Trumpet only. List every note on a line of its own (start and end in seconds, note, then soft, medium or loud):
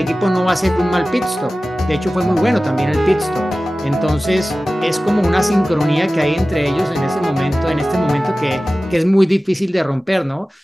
0.07 0.66 F#4 medium
0.65 0.81 A4 loud
0.79 1.07 G#4 medium
1.06 1.38 F#4 medium
1.37 1.49 G#4 medium
1.50 2.04 F#4 medium
2.37 2.90 D#4 medium
2.94 3.24 G#4 loud
3.22 3.53 F#4 medium
3.51 4.09 E4 medium
4.66 5.26 F#4 medium
5.24 5.52 G#4 loud
5.53 5.65 F#4 medium
5.82 6.35 E4 medium
6.66 6.93 F#4 medium
6.96 7.22 G#4 medium
7.23 7.30 G#4 medium
7.37 7.44 F#4 medium
7.53 7.82 E4 medium
7.80 7.93 G#4 medium
7.94 8.91 A4 loud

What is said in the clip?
equipo no va a hacer un mal pit stop. De hecho, fue muy bueno también el pit stop. Entonces, es como una sincronía que hay entre ellos en ese momento, en este momento que, que es muy difícil de romper, ¿no?